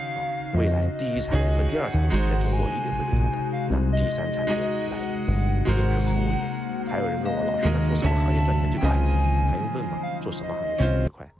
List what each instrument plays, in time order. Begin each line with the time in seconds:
Already playing: ambient pad C#3 D#4 F#4, grand piano D#3 C#4 F#4 F5, soft synth lead F5
0.54 analog synth bass F2, soft synth lead D#5
0.94 soft synth lead D#5
1.15 analog synth bass C#2
1.31 analog synth bass C#2, grand piano D#3 C#4 F#4 G#4
1.74 soft synth lead F#5
1.94 analog synth bass D#2
2.10 analog synth bass G#1, ambient pad C3 G#3 D#4 F#4, grand piano G#3 D#4 F#4 C5
2.52 soft synth lead G#5
2.91 analog synth bass A#1, soft synth lead G#5
3.12 analog synth bass A#1
3.52 soft synth lead F5
3.70 analog synth bass C2
3.92 soft synth lead D#5
4.47 grand piano G#3 D#4 F#4 D#5
4.89 soft synth lead F#5
5.28 analog synth bass G1
5.65 analog synth bass G#1, ambient pad C3 G#3 A#3 F#4, grand piano G#3 F#4 A#4 C5, soft synth lead F#5
6.07 synth bell A#5
6.87 soft synth lead F5
7.26 soft synth lead D#5, synth bell F5
7.63 analog synth bass D#2, grand piano G#3 F#4 A#4 D#5
8.02 analog synth bass D2, grand piano D3 C#4 F#4 E5, ambient pad D3 E3 F#3 C#4, soft synth lead A5
8.77 grand piano C#3, soft synth lead G5
8.82 analog synth bass C#2, ambient pad D#3 F3 D#4 C5, grand piano C4 F4 D#5, soft synth lead G#5
10.03 soft synth lead F5
10.42 soft synth lead D#5
10.78 analog synth bass C2, grand piano C4 C#4 F4 C5